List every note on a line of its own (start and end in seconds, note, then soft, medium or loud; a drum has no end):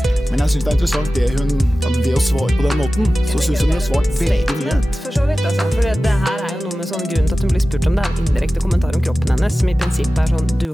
0.00 1.78 G3 medium
0.00 1.79 G4 medium
0.04 0.28 E1 loud
0.04 1.80 E3 medium
0.04 3.56 B3 medium
0.04 0.36 B4 loud
0.04 kick loud
0.04 closed hi-hat medium
0.16 closed hi-hat medium
0.27 0.38 G1 loud
0.27 closed hi-hat medium
0.38 0.70 G1 loud
0.38 0.69 A4 medium
0.38 kick medium
0.38 closed hi-hat medium
0.49 closed hi-hat medium
0.61 closed hi-hat medium
0.71 1.14 E1 loud
0.71 0.90 B4 medium
0.71 kick loud
0.71 closed hi-hat medium
0.93 1.78 G4 medium
0.93 clap loud
0.93 closed hi-hat medium
1.05 closed hi-hat medium
1.15 1.58 E1 loud
1.15 kick medium
1.15 closed hi-hat medium
1.27 closed hi-hat soft
1.38 closed hi-hat medium
1.49 closed hi-hat medium
1.60 2.14 D#2 loud
1.60 kick loud
1.60 closed hi-hat medium
1.82 3.58 D#3 medium
1.82 3.58 F#3 medium
1.82 3.58 F#4 medium
1.82 2.14 B4 loud
1.82 closed hi-hat medium
1.94 closed hi-hat medium
2.04 closed hi-hat medium
2.16 2.40 B1 loud
2.16 2.47 A4 medium
2.16 kick medium
2.16 closed hi-hat medium
2.27 closed hi-hat medium
2.38 2.48 B2 loud
2.38 closed hi-hat medium
2.49 3.03 B1 loud
2.49 2.68 G4 medium
2.49 kick medium
2.49 closed hi-hat medium
2.71 3.13 F#4 medium
2.71 clap loud
2.71 closed hi-hat medium
2.83 closed hi-hat medium
2.93 closed hi-hat medium
3.05 3.58 B1 loud
3.05 kick loud
3.05 closed hi-hat soft
3.15 3.57 B4 medium
3.15 closed hi-hat medium
3.27 closed hi-hat medium
3.38 closed hi-hat medium
3.60 3.84 E1 loud
3.60 8.89 E3 medium
3.60 8.89 G3 medium
3.60 5.36 B3 medium
3.60 5.36 G4 medium
3.60 3.92 B4 medium
3.60 kick loud
3.60 closed hi-hat medium
3.72 closed hi-hat medium
3.82 3.93 F#1 loud
3.82 closed hi-hat medium
3.94 4.25 E1 loud
3.94 4.25 A4 medium
3.94 kick medium
3.94 closed hi-hat medium
4.04 closed hi-hat medium
4.16 closed hi-hat medium
4.26 4.48 E1 loud
4.26 4.45 B4 medium
4.26 kick loud
4.26 closed hi-hat medium
4.49 5.34 G4 medium
4.49 clap loud
4.49 closed hi-hat medium
4.61 closed hi-hat medium
4.71 4.92 E1 loud
4.71 kick medium
4.71 closed hi-hat medium
4.83 closed hi-hat medium
4.93 closed hi-hat medium
5.05 closed hi-hat medium
5.15 5.69 G2 loud
5.15 kick loud
5.15 closed hi-hat medium
5.38 7.14 C4 medium
5.38 8.90 G4 medium
5.38 5.70 B4 loud
5.38 closed hi-hat medium
5.50 closed hi-hat medium
5.60 clap medium
5.60 closed hi-hat medium
5.72 5.95 C2 loud
5.72 6.02 A4 medium
5.72 kick medium
5.72 closed hi-hat medium
5.82 closed hi-hat medium
5.94 6.04 C3 loud
5.94 closed hi-hat medium
6.04 6.26 C3 loud
6.04 6.23 G4 medium
6.04 kick loud
6.04 open hi-hat medium
6.26 6.45 B4 medium
6.26 clap loud
6.26 closed hi-hat medium
6.38 closed hi-hat medium
6.49 6.91 C5 medium
6.49 closed hi-hat medium
6.60 closed hi-hat medium
6.71 closed hi-hat medium
6.83 closed hi-hat medium
6.93 7.12 E5 medium
6.93 closed hi-hat medium
6.99 closed hi-hat medium
7.05 closed hi-hat medium
7.10 closed hi-hat medium
7.15 7.39 E1 loud
7.15 8.04 E2 medium
7.15 10.65 B3 medium
7.15 kick loud
7.15 closed hi-hat medium
7.27 closed hi-hat medium
7.38 7.49 G1 loud
7.38 8.49 B2 medium
7.38 closed hi-hat medium
7.49 7.81 G1 loud
7.49 kick medium
7.49 closed hi-hat medium
7.60 closed hi-hat medium
7.72 closed hi-hat medium
7.82 8.25 E1 loud
7.82 8.93 E3 medium
7.82 kick loud
7.82 closed hi-hat medium
8.04 8.47 E2 medium
8.04 clap loud
8.04 closed hi-hat medium
8.16 closed hi-hat medium
8.27 8.69 E1 loud
8.27 8.94 G3 medium
8.27 kick medium
8.27 closed hi-hat medium
8.38 closed hi-hat soft
8.49 8.93 E2 medium
8.49 closed hi-hat medium
8.61 closed hi-hat medium
8.71 9.25 D#2 loud
8.71 8.94 B3 medium
8.71 kick loud
8.71 closed hi-hat medium
8.93 9.81 B2 medium
8.93 10.65 D#3 medium
8.93 10.65 F#3 medium
8.93 10.65 F#4 medium
8.93 closed hi-hat medium
9.05 closed hi-hat medium
9.15 10.27 D#3 medium
9.15 closed hi-hat medium
9.27 9.51 B1 loud
9.27 kick medium
9.27 closed hi-hat medium
9.38 closed hi-hat medium
9.49 9.59 B2 loud
9.49 closed hi-hat medium
9.60 10.14 B1 loud
9.60 10.65 F#3 medium
9.60 kick loud
9.60 closed hi-hat medium
9.82 10.26 B2 medium
9.82 clap loud
9.82 closed hi-hat medium
9.94 closed hi-hat medium
10.04 10.65 B3 medium
10.04 closed hi-hat medium
10.16 10.65 B1 loud
10.16 kick loud
10.16 closed hi-hat medium
10.27 10.65 B2 medium
10.27 closed hi-hat medium
10.38 closed hi-hat medium
10.49 10.65 B4 medium
10.49 closed hi-hat medium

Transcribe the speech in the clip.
Men jeg syns det er interessant det hun Ved å svare på den måten, så syns hun hun har svart veldig mye. For så vidt, altså. For det, det, her er jo noe med sånn grunnen til at hun blir spurt om det, er en indirekte kommentar om kroppen hennes, som i prinsipp er sånn du